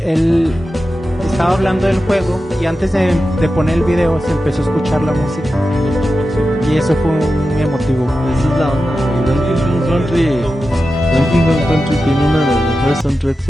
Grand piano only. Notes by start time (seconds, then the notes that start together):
0.30 E2
0.74 B4
1.19 G3
1.63 B4
2.07 A4
2.51 B4
2.94 F#2
3.37 B4
3.80 A3
4.24 B4
4.67 A4
5.09 B4
5.53 G2
5.95 B4
6.37 A3
6.79 B4
7.22 A4
7.65 B4
8.08 C2
8.50 D5
8.94 G3
9.37 D5
9.81 C5
10.26 D5
10.72 E2
11.16 B2
11.60 G3
12.03 G4
12.47 B4
12.90 G3